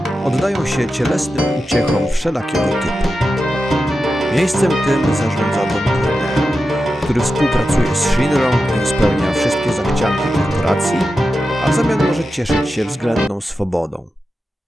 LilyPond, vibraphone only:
\new Staff \with { instrumentName = "Vibraphone" } { \time 4/4 \key g \minor \tempo 4 = 181 r1 | <c'' d'' fis''>8 r8 <c'' d'' fis''>8 <c'' d'' fis''>8 r4. <c'' ees'' g''>8 | r1 | r1 |
r1 | r1 | r1 | r1 |
r1 | r1 | }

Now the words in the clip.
oddają się cielesnym uciechom wszelakiego typu. Miejscem tym zarządza Don Corneo, który współpracuje z Shinrą i spełnia wszystkie zachcianki korporacji, a w zamian może cieszyć się względną swobodą.